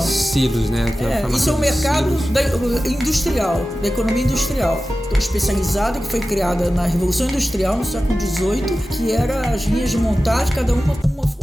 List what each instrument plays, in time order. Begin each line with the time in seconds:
Already playing: analog synth bass G#1
0.05 hollow-body jazz guitar G3 C4 D#4 G#4, nylon-string guitar G4
0.21 kick, shaker
0.33 nylon-string guitar G#4, kick, shaker
0.49 shaker
0.60 analog synth bass G#1
0.76 shaker
0.87 finger snap, shaker
1.01 analog synth bass D#1, shaker
1.08 nylon-string guitar G4
1.13 analog synth bass D#1, kick
1.30 shaker
1.38 analog synth bass C#2, hollow-body jazz guitar F3 C4 C#4, kick
1.42 nylon-string guitar D#4, hollow-body jazz guitar G#4, shaker
1.56 shaker
1.83 finger snap, shaker
1.94 finger snap, shaker
2.10 shaker
2.19 hollow-body jazz guitar F3 C4 C#4 G#4
2.35 kick, shaker
2.47 analog synth bass F2, kick, shaker
2.63 shaker
2.68 nylon-string guitar C#4
2.73 analog synth bass G#1, hollow-body jazz guitar F3 C4 C#4 C5
2.89 shaker
3.01 analog synth bass G#1, finger snap, shaker
3.16 analog synth bass G#1, shaker
3.26 analog synth bass C#2, hollow-body jazz guitar F3 C4 C#4 A#4, nylon-string guitar G#4
3.44 shaker
3.51 analog synth bass F1, hollow-body jazz guitar F3 C4 D#4, kick, shaker
3.56 hollow-body jazz guitar G#4
3.70 shaker
3.83 nylon-string guitar C5
3.97 shaker
4.09 nylon-string guitar C5, finger snap, shaker
4.24 shaker
4.33 hollow-body jazz guitar F3 C4 D#4 G#4
4.37 nylon-string guitar C#5
4.50 kick, shaker
4.62 nylon-string guitar C5, kick, shaker
4.77 shaker
4.88 analog synth bass F1, nylon-string guitar A#4
5.03 shaker
5.15 finger snap, shaker
5.30 analog synth bass C2, shaker
5.42 analog synth bass C2, nylon-string guitar G#4, kick
5.57 shaker
5.66 analog synth bass D#1, hollow-body jazz guitar D#3 A#3 C#4, kick, shaker
5.71 hollow-body jazz guitar G#4
5.84 shaker
6.10 finger snap, shaker
6.22 finger snap, shaker
6.38 shaker
6.46 hollow-body jazz guitar D#3 A#3 C#4
6.51 hollow-body jazz guitar G#4
6.64 kick, shaker
6.76 analog synth bass G#1, kick, shaker
6.92 shaker
7.03 analog synth bass A#1
7.18 shaker
7.29 finger snap, shaker
7.45 shaker
7.56 analog synth bass G#1
7.72 shaker
7.80 analog synth bass G#1, hollow-body jazz guitar C4 D#4 G4, nylon-string guitar D#4, kick, shaker
7.85 hollow-body jazz guitar G#4
7.99 shaker
8.10 nylon-string guitar F4
8.25 shaker
8.37 finger snap, shaker
8.52 shaker
8.62 hollow-body jazz guitar G3 C4 D#4 G#4, nylon-string guitar G4
8.78 kick, shaker
8.90 nylon-string guitar D#4, kick, shaker
9.06 shaker
9.17 analog synth bass G#1
9.32 shaker
9.44 finger snap, shaker
9.59 analog synth bass D#1, shaker
9.71 analog synth bass D#1, nylon-string guitar F4, kick
9.86 shaker
9.95 analog synth bass C#2, hollow-body jazz guitar F3 C4 C#4, kick, shaker
10.00 hollow-body jazz guitar G#4
10.13 shaker
10.39 finger snap, shaker
10.51 finger snap, shaker
10.67 shaker
10.76 hollow-body jazz guitar D#3 A#3 C#4 G4
10.93 kick, shaker